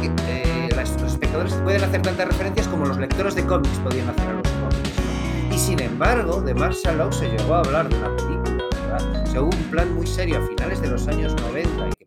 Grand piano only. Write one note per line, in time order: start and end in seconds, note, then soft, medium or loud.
0.17 0.55 E4 medium
0.72 1.09 D#4 medium
1.24 1.43 D#4 medium
1.51 1.89 C#4 medium
2.04 2.42 D#4 medium
2.57 2.95 C#4 medium
3.11 3.30 D#4 medium
3.37 3.75 C#4 medium
3.91 4.29 D#4 medium
4.45 4.83 C#4 medium
4.97 5.35 C#4 medium
5.51 5.89 D#4 medium
6.05 6.43 F#4 medium
6.59 6.77 F#4 medium
6.85 7.22 C#4 medium
7.39 7.76 D#4 medium
7.92 8.29 F#4 medium
8.44 8.63 F#4 medium
8.72 9.09 C#4 medium
9.24 9.62 D#4 medium
9.77 10.15 F#4 medium
10.31 10.50 F#4 medium
10.58 10.95 C#4 medium
11.12 11.49 D#4 medium
11.65 11.94 F#4 medium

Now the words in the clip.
que eh, las- los espectadores pueden hacer tantas referencias como los lectores de cómics podían hacer a los cómics, Y sin embargo, de Marshall Law se llegó a hablar de una película, ¿verdad? O sea, hubo un plan muy serio a finales de los años 90 y que